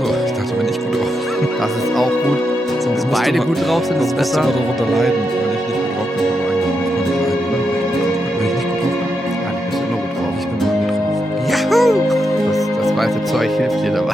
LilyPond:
<<
  \new Staff \with { instrumentName = "Vibraphone" } { \time 4/4 \key fis \major \tempo 4 = 68 cis''8 ais'4. b'4. r8 | cis''4. ais'4. ais'4 | gis'4 ais'4 cis''4. r8 | dis''4. bis'4. bis'4 | }
  \new Staff \with { instrumentName = "String section" } { \time 4/4 \key fis \major << { <b cis''>1 | <ais cis''>1~ | <ais cis''>1 | <gis bis'>1 | } \\ { dis'1 | fis'2.~ fis'8 <eis eis'>8~ | <eis eis'>1 | dis'1 | } >> }
  \new Staff \with { instrumentName = "Steel-string acoustic guitar" } { \time 4/4 \key fis \major <b, dis b cis' fis'>4 <b, dis b cis' fis'>4 <dis b cis' fis'>8 <b cis' fis'>8 <b, dis b cis' fis'>8 <b cis' fis'>8 | <fis, cis fis ais cis' fis'>4 <fis, cis fis ais cis' fis'>4 <fis ais cis' fis'>8 <fis ais cis' fis'>8 <fis, cis fis ais cis' fis'>8 <ais cis' gis'>8 | <eis ais cis' gis'>4 <eis ais cis' gis'>4 <eis ais cis' gis'>8 <ais cis' gis'>8 <eis ais cis' gis'>8 <ais cis' gis'>8 | <gis, dis gis bis dis' gis'>4 <gis, dis gis bis dis' gis'>4 <gis bis dis' gis'>8 <gis bis dis' gis'>8 <gis, dis gis bis dis' gis'>8 <gis bis dis' gis'>8 | }
  \new Staff \with { instrumentName = "Felt piano" } { \clef bass \time 4/4 \key fis \major b,8 fis8 fis'8 fis8 dis'8 fis8 dis'8 fis8 | fis,8 cis8 ais8 cis8 fis8 cis8 cis'8 eis,8 | cis8 gis8 cis8 eis8 cis8 ais8 cis8 eis,8 | gis,8 dis8 bis8 dis8 gis8 dis8 dis'8 dis8 | }
>>